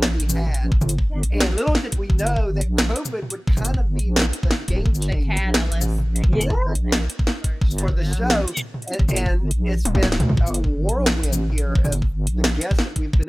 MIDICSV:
0, 0, Header, 1, 3, 480
1, 0, Start_track
1, 0, Key_signature, -2, "minor"
1, 0, Tempo, 344828
1, 998, Time_signature, 4, 2, 24, 8
1, 18423, End_track
2, 0, Start_track
2, 0, Title_t, "Wobble bass"
2, 0, Program_c, 0, 39
2, 0, Note_on_c, 0, 34, 91
2, 261, Note_off_c, 0, 34, 0
2, 277, Note_on_c, 0, 33, 92
2, 984, Note_off_c, 0, 33, 0
2, 997, Note_on_c, 0, 31, 106
2, 1714, Note_on_c, 0, 34, 88
2, 1735, Note_off_c, 0, 31, 0
2, 2182, Note_off_c, 0, 34, 0
2, 2918, Note_on_c, 0, 31, 102
2, 3635, Note_on_c, 0, 34, 86
2, 3656, Note_off_c, 0, 31, 0
2, 4103, Note_off_c, 0, 34, 0
2, 4835, Note_on_c, 0, 31, 101
2, 5550, Note_on_c, 0, 34, 85
2, 5571, Note_off_c, 0, 31, 0
2, 6020, Note_off_c, 0, 34, 0
2, 6518, Note_on_c, 0, 26, 104
2, 6740, Note_off_c, 0, 26, 0
2, 6760, Note_on_c, 0, 31, 99
2, 7477, Note_on_c, 0, 34, 88
2, 7498, Note_off_c, 0, 31, 0
2, 7944, Note_off_c, 0, 34, 0
2, 7957, Note_on_c, 0, 33, 94
2, 8664, Note_off_c, 0, 33, 0
2, 8680, Note_on_c, 0, 31, 102
2, 9394, Note_on_c, 0, 34, 86
2, 9415, Note_off_c, 0, 31, 0
2, 9862, Note_off_c, 0, 34, 0
2, 10599, Note_on_c, 0, 31, 98
2, 11310, Note_on_c, 0, 34, 91
2, 11331, Note_off_c, 0, 31, 0
2, 11780, Note_off_c, 0, 34, 0
2, 12520, Note_on_c, 0, 31, 105
2, 13235, Note_on_c, 0, 34, 88
2, 13256, Note_off_c, 0, 31, 0
2, 13703, Note_off_c, 0, 34, 0
2, 13712, Note_on_c, 0, 26, 97
2, 14191, Note_on_c, 0, 38, 110
2, 14212, Note_off_c, 0, 26, 0
2, 14417, Note_off_c, 0, 38, 0
2, 14439, Note_on_c, 0, 31, 104
2, 15158, Note_on_c, 0, 34, 84
2, 15179, Note_off_c, 0, 31, 0
2, 15624, Note_off_c, 0, 34, 0
2, 15639, Note_on_c, 0, 33, 94
2, 16345, Note_off_c, 0, 33, 0
2, 16362, Note_on_c, 0, 31, 98
2, 17075, Note_on_c, 0, 34, 84
2, 17096, Note_off_c, 0, 31, 0
2, 17543, Note_off_c, 0, 34, 0
2, 18282, Note_on_c, 0, 31, 102
2, 18423, Note_off_c, 0, 31, 0
2, 18423, End_track
3, 0, Start_track
3, 0, Title_t, "Drums"
3, 35, Note_on_c, 9, 38, 111
3, 174, Note_off_c, 9, 38, 0
3, 276, Note_on_c, 9, 42, 81
3, 409, Note_on_c, 9, 45, 36
3, 409, Note_on_c, 9, 82, 67
3, 415, Note_off_c, 9, 42, 0
3, 548, Note_off_c, 9, 45, 0
3, 548, Note_off_c, 9, 82, 0
3, 651, Note_on_c, 9, 45, 37
3, 757, Note_on_c, 9, 42, 68
3, 790, Note_off_c, 9, 45, 0
3, 896, Note_off_c, 9, 42, 0
3, 999, Note_on_c, 9, 36, 127
3, 1133, Note_on_c, 9, 45, 63
3, 1133, Note_on_c, 9, 82, 36
3, 1138, Note_off_c, 9, 36, 0
3, 1239, Note_off_c, 9, 82, 0
3, 1239, Note_on_c, 9, 42, 80
3, 1239, Note_on_c, 9, 82, 35
3, 1272, Note_off_c, 9, 45, 0
3, 1370, Note_on_c, 9, 36, 68
3, 1378, Note_off_c, 9, 42, 0
3, 1378, Note_off_c, 9, 82, 0
3, 1509, Note_off_c, 9, 36, 0
3, 1715, Note_on_c, 9, 42, 70
3, 1855, Note_off_c, 9, 42, 0
3, 1955, Note_on_c, 9, 38, 121
3, 2094, Note_off_c, 9, 38, 0
3, 2197, Note_on_c, 9, 42, 83
3, 2331, Note_on_c, 9, 36, 104
3, 2336, Note_off_c, 9, 42, 0
3, 2435, Note_on_c, 9, 38, 66
3, 2471, Note_off_c, 9, 36, 0
3, 2574, Note_off_c, 9, 38, 0
3, 2674, Note_on_c, 9, 42, 73
3, 2679, Note_on_c, 9, 36, 65
3, 2813, Note_off_c, 9, 42, 0
3, 2819, Note_off_c, 9, 36, 0
3, 2919, Note_on_c, 9, 36, 127
3, 3047, Note_on_c, 9, 82, 35
3, 3058, Note_off_c, 9, 36, 0
3, 3154, Note_on_c, 9, 42, 83
3, 3186, Note_off_c, 9, 82, 0
3, 3290, Note_on_c, 9, 36, 67
3, 3293, Note_off_c, 9, 42, 0
3, 3429, Note_off_c, 9, 36, 0
3, 3636, Note_on_c, 9, 42, 66
3, 3775, Note_off_c, 9, 42, 0
3, 3875, Note_on_c, 9, 38, 117
3, 4015, Note_off_c, 9, 38, 0
3, 4117, Note_on_c, 9, 42, 80
3, 4250, Note_on_c, 9, 45, 35
3, 4250, Note_on_c, 9, 82, 61
3, 4256, Note_off_c, 9, 42, 0
3, 4389, Note_off_c, 9, 45, 0
3, 4389, Note_off_c, 9, 82, 0
3, 4488, Note_on_c, 9, 45, 35
3, 4598, Note_on_c, 9, 42, 68
3, 4628, Note_off_c, 9, 45, 0
3, 4737, Note_off_c, 9, 42, 0
3, 4837, Note_on_c, 9, 36, 127
3, 4969, Note_on_c, 9, 45, 57
3, 4969, Note_on_c, 9, 82, 34
3, 4976, Note_off_c, 9, 36, 0
3, 5076, Note_off_c, 9, 82, 0
3, 5076, Note_on_c, 9, 42, 83
3, 5076, Note_on_c, 9, 82, 37
3, 5108, Note_off_c, 9, 45, 0
3, 5208, Note_on_c, 9, 36, 63
3, 5216, Note_off_c, 9, 42, 0
3, 5216, Note_off_c, 9, 82, 0
3, 5347, Note_off_c, 9, 36, 0
3, 5556, Note_on_c, 9, 42, 63
3, 5695, Note_off_c, 9, 42, 0
3, 5795, Note_on_c, 9, 38, 117
3, 5836, Note_off_c, 9, 38, 0
3, 5836, Note_on_c, 9, 38, 95
3, 5871, Note_off_c, 9, 38, 0
3, 5871, Note_on_c, 9, 38, 78
3, 6011, Note_off_c, 9, 38, 0
3, 6032, Note_on_c, 9, 42, 80
3, 6170, Note_on_c, 9, 36, 111
3, 6171, Note_off_c, 9, 42, 0
3, 6273, Note_on_c, 9, 38, 69
3, 6309, Note_off_c, 9, 36, 0
3, 6412, Note_off_c, 9, 38, 0
3, 6514, Note_on_c, 9, 42, 65
3, 6519, Note_on_c, 9, 36, 68
3, 6654, Note_off_c, 9, 42, 0
3, 6658, Note_off_c, 9, 36, 0
3, 6760, Note_on_c, 9, 36, 120
3, 6884, Note_on_c, 9, 82, 37
3, 6899, Note_off_c, 9, 36, 0
3, 6991, Note_on_c, 9, 42, 75
3, 7024, Note_off_c, 9, 82, 0
3, 7130, Note_off_c, 9, 42, 0
3, 7132, Note_on_c, 9, 36, 60
3, 7271, Note_off_c, 9, 36, 0
3, 7474, Note_on_c, 9, 42, 63
3, 7613, Note_off_c, 9, 42, 0
3, 7714, Note_on_c, 9, 38, 115
3, 7853, Note_off_c, 9, 38, 0
3, 7958, Note_on_c, 9, 42, 76
3, 8092, Note_on_c, 9, 45, 36
3, 8092, Note_on_c, 9, 82, 64
3, 8098, Note_off_c, 9, 42, 0
3, 8231, Note_off_c, 9, 45, 0
3, 8231, Note_off_c, 9, 82, 0
3, 8331, Note_on_c, 9, 45, 35
3, 8470, Note_off_c, 9, 45, 0
3, 8572, Note_on_c, 9, 42, 63
3, 8681, Note_on_c, 9, 36, 118
3, 8711, Note_off_c, 9, 42, 0
3, 8810, Note_on_c, 9, 45, 61
3, 8821, Note_off_c, 9, 36, 0
3, 8923, Note_on_c, 9, 42, 73
3, 8923, Note_on_c, 9, 82, 39
3, 8949, Note_off_c, 9, 45, 0
3, 9052, Note_on_c, 9, 36, 61
3, 9062, Note_off_c, 9, 42, 0
3, 9062, Note_off_c, 9, 82, 0
3, 9192, Note_off_c, 9, 36, 0
3, 9400, Note_on_c, 9, 42, 64
3, 9539, Note_off_c, 9, 42, 0
3, 9638, Note_on_c, 9, 38, 119
3, 9778, Note_off_c, 9, 38, 0
3, 9878, Note_on_c, 9, 42, 79
3, 10012, Note_on_c, 9, 36, 98
3, 10017, Note_off_c, 9, 42, 0
3, 10120, Note_on_c, 9, 38, 62
3, 10151, Note_off_c, 9, 36, 0
3, 10259, Note_off_c, 9, 38, 0
3, 10360, Note_on_c, 9, 36, 60
3, 10360, Note_on_c, 9, 42, 63
3, 10499, Note_off_c, 9, 36, 0
3, 10499, Note_off_c, 9, 42, 0
3, 10600, Note_on_c, 9, 36, 114
3, 10730, Note_on_c, 9, 82, 39
3, 10739, Note_off_c, 9, 36, 0
3, 10835, Note_on_c, 9, 42, 78
3, 10869, Note_off_c, 9, 82, 0
3, 10972, Note_on_c, 9, 36, 60
3, 10974, Note_off_c, 9, 42, 0
3, 11111, Note_off_c, 9, 36, 0
3, 11316, Note_on_c, 9, 42, 66
3, 11455, Note_off_c, 9, 42, 0
3, 11554, Note_on_c, 9, 38, 109
3, 11693, Note_off_c, 9, 38, 0
3, 11799, Note_on_c, 9, 42, 79
3, 11930, Note_on_c, 9, 45, 37
3, 11930, Note_on_c, 9, 82, 69
3, 11938, Note_off_c, 9, 42, 0
3, 12069, Note_off_c, 9, 45, 0
3, 12069, Note_off_c, 9, 82, 0
3, 12170, Note_on_c, 9, 45, 37
3, 12280, Note_on_c, 9, 42, 30
3, 12309, Note_off_c, 9, 45, 0
3, 12355, Note_off_c, 9, 42, 0
3, 12355, Note_on_c, 9, 42, 41
3, 12437, Note_off_c, 9, 42, 0
3, 12437, Note_on_c, 9, 42, 52
3, 12519, Note_on_c, 9, 36, 115
3, 12576, Note_off_c, 9, 42, 0
3, 12649, Note_on_c, 9, 45, 65
3, 12649, Note_on_c, 9, 82, 39
3, 12659, Note_off_c, 9, 36, 0
3, 12756, Note_off_c, 9, 82, 0
3, 12756, Note_on_c, 9, 42, 80
3, 12756, Note_on_c, 9, 82, 38
3, 12788, Note_off_c, 9, 45, 0
3, 12891, Note_on_c, 9, 36, 60
3, 12895, Note_off_c, 9, 42, 0
3, 12895, Note_off_c, 9, 82, 0
3, 13030, Note_off_c, 9, 36, 0
3, 13237, Note_on_c, 9, 42, 72
3, 13376, Note_off_c, 9, 42, 0
3, 13716, Note_on_c, 9, 42, 81
3, 13716, Note_on_c, 9, 48, 60
3, 13847, Note_off_c, 9, 48, 0
3, 13847, Note_on_c, 9, 48, 60
3, 13850, Note_on_c, 9, 36, 104
3, 13855, Note_off_c, 9, 42, 0
3, 13957, Note_on_c, 9, 38, 82
3, 13987, Note_off_c, 9, 48, 0
3, 13990, Note_off_c, 9, 36, 0
3, 14088, Note_off_c, 9, 38, 0
3, 14088, Note_on_c, 9, 38, 70
3, 14088, Note_on_c, 9, 42, 36
3, 14198, Note_off_c, 9, 42, 0
3, 14198, Note_on_c, 9, 42, 65
3, 14198, Note_on_c, 9, 45, 91
3, 14227, Note_off_c, 9, 38, 0
3, 14329, Note_off_c, 9, 45, 0
3, 14329, Note_on_c, 9, 45, 82
3, 14337, Note_off_c, 9, 42, 0
3, 14439, Note_on_c, 9, 36, 116
3, 14468, Note_off_c, 9, 45, 0
3, 14569, Note_on_c, 9, 82, 35
3, 14579, Note_off_c, 9, 36, 0
3, 14676, Note_on_c, 9, 42, 83
3, 14709, Note_off_c, 9, 82, 0
3, 14811, Note_on_c, 9, 36, 64
3, 14815, Note_off_c, 9, 42, 0
3, 14950, Note_off_c, 9, 36, 0
3, 15158, Note_on_c, 9, 42, 67
3, 15297, Note_off_c, 9, 42, 0
3, 15399, Note_on_c, 9, 38, 120
3, 15538, Note_off_c, 9, 38, 0
3, 15638, Note_on_c, 9, 42, 80
3, 15769, Note_on_c, 9, 45, 38
3, 15769, Note_on_c, 9, 82, 67
3, 15777, Note_off_c, 9, 42, 0
3, 15908, Note_off_c, 9, 45, 0
3, 15908, Note_off_c, 9, 82, 0
3, 16007, Note_on_c, 9, 45, 37
3, 16117, Note_on_c, 9, 42, 69
3, 16147, Note_off_c, 9, 45, 0
3, 16256, Note_off_c, 9, 42, 0
3, 16362, Note_on_c, 9, 36, 124
3, 16490, Note_on_c, 9, 45, 62
3, 16490, Note_on_c, 9, 82, 36
3, 16501, Note_off_c, 9, 36, 0
3, 16597, Note_off_c, 9, 82, 0
3, 16597, Note_on_c, 9, 42, 85
3, 16597, Note_on_c, 9, 82, 37
3, 16629, Note_off_c, 9, 45, 0
3, 16733, Note_on_c, 9, 36, 66
3, 16737, Note_off_c, 9, 42, 0
3, 16737, Note_off_c, 9, 82, 0
3, 16872, Note_off_c, 9, 36, 0
3, 17078, Note_on_c, 9, 42, 71
3, 17217, Note_off_c, 9, 42, 0
3, 17316, Note_on_c, 9, 38, 127
3, 17456, Note_off_c, 9, 38, 0
3, 17558, Note_on_c, 9, 42, 83
3, 17693, Note_on_c, 9, 36, 111
3, 17697, Note_off_c, 9, 42, 0
3, 17798, Note_on_c, 9, 38, 65
3, 17832, Note_off_c, 9, 36, 0
3, 17938, Note_off_c, 9, 38, 0
3, 18039, Note_on_c, 9, 42, 68
3, 18042, Note_on_c, 9, 36, 64
3, 18179, Note_off_c, 9, 42, 0
3, 18181, Note_off_c, 9, 36, 0
3, 18282, Note_on_c, 9, 36, 127
3, 18421, Note_off_c, 9, 36, 0
3, 18423, End_track
0, 0, End_of_file